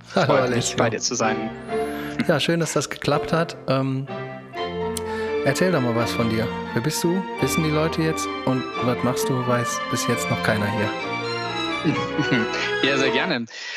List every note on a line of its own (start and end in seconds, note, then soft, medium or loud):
0.30 0.69 B1 medium
0.30 0.69 B2 medium
0.30 0.52 D4 medium
0.30 0.53 G4 medium
0.30 0.52 F5 medium
1.22 1.61 C2 medium
1.22 1.61 C3 medium
1.22 1.44 A#3 medium
1.22 1.44 G4 medium
1.22 1.45 E5 medium
1.68 2.07 D2 medium
1.68 2.07 D3 medium
1.68 1.90 A3 medium
1.68 1.91 F4 medium
1.68 1.90 F5 soft
3.09 3.51 C2 soft
3.09 3.51 C3 soft
3.09 3.33 A3 soft
3.09 3.34 F4 soft
3.09 3.33 F5 soft
4.08 4.49 C2 soft
4.08 4.49 C3 soft
4.08 4.31 G3 soft
4.08 4.31 G4 soft
4.08 4.32 E5 soft
4.56 4.97 F2 medium
4.56 4.64 C4 medium
4.56 4.79 F4 soft
4.56 5.93 A4 medium
4.56 4.79 A4 soft
4.56 4.65 C6 medium
4.80 5.04 A#3 medium
4.80 4.89 A#5 medium
5.04 5.28 A3 medium
5.04 5.28 A5 medium
5.28 5.51 D4 medium
5.28 5.52 D6 medium
5.51 5.74 C4 medium
5.51 5.75 C6 medium
5.75 5.97 E4 medium
5.75 5.83 E6 medium
5.97 6.37 F2 medium
5.97 6.21 D4 soft
5.97 6.20 F4 soft
5.97 7.35 A#4 medium
5.97 6.20 A#4 soft
5.97 6.21 D6 medium
6.21 6.45 C4 medium
6.21 6.45 C6 medium
6.44 6.68 A#3 medium
6.44 6.68 A#5 medium
6.68 6.76 A3 medium
6.68 6.91 A5 medium
6.91 7.37 A#3 medium
6.91 7.37 A#5 medium
7.38 7.77 E2 medium
7.38 7.46 D4 medium
7.38 8.73 G4 medium
7.38 7.60 G4 medium
7.38 7.60 A#4 soft
7.38 7.61 D6 medium
7.61 7.69 C4 soft
7.61 7.84 C6 medium
7.84 8.07 A#3 medium
7.84 7.92 A#5 medium
8.07 8.30 D4 medium
8.07 8.30 D6 medium
8.28 8.53 C4 medium
8.28 8.52 C6 medium
8.51 8.61 E4 medium
8.51 8.74 E6 medium
8.74 9.14 F2 medium
8.74 8.98 D4 medium
8.74 8.97 F4 medium
8.74 9.21 A4 medium
8.74 8.97 A4 medium
8.74 8.82 D6 medium
8.97 9.06 C4 medium
8.97 9.05 C6 medium
9.20 9.29 A#3 medium
9.20 10.13 D5 medium
9.20 9.28 A#5 medium
9.42 9.52 A3 medium
9.42 9.50 A5 medium
9.66 10.12 C4 medium
9.66 10.11 C6 medium
10.12 10.55 F2 medium
10.12 10.20 D4 medium
10.12 10.55 F4 medium
10.12 10.55 A4 medium
10.12 10.56 C5 medium
10.12 10.35 D6 medium
10.35 10.58 C4 medium
10.35 10.58 C6 medium
10.57 11.03 A1 medium
10.57 10.66 A#3 medium
10.57 11.02 G4 medium
10.57 11.02 C5 medium
10.57 11.03 C5 medium
10.57 10.81 A#5 medium
10.80 10.88 E4 medium
10.80 11.03 E6 medium
11.02 11.48 A#1 medium
11.02 11.11 D4 medium
11.02 11.49 F4 medium
11.02 11.48 A#4 medium
11.02 11.49 A#4 medium
11.02 11.26 D6 medium
11.25 11.48 F4 medium
11.25 11.48 F6 medium
11.47 12.85 B1 medium
11.47 11.71 E4 medium
11.47 11.92 G#4 medium
11.47 12.38 G#4 medium
11.47 11.71 E6 loud
11.71 11.94 D4 medium
11.71 11.80 D6 medium
11.92 12.17 C#4 medium
11.92 12.38 B4 medium
11.92 12.02 C#6 medium
12.16 12.40 F#4 medium
12.16 12.39 F#6 medium
12.37 12.63 E4 medium
12.37 12.84 G#4 medium
12.37 12.85 B4 medium
12.37 12.63 E6 medium
12.62 12.85 G#4 medium
12.62 12.85 G#6 medium
12.84 13.29 C#2 medium
12.84 13.09 E4 medium
12.84 13.29 A4 medium
12.84 13.28 A4 medium
12.84 13.29 E5 medium
12.84 13.08 E6 loud
13.08 13.29 A#3 medium
13.08 13.29 A#5 medium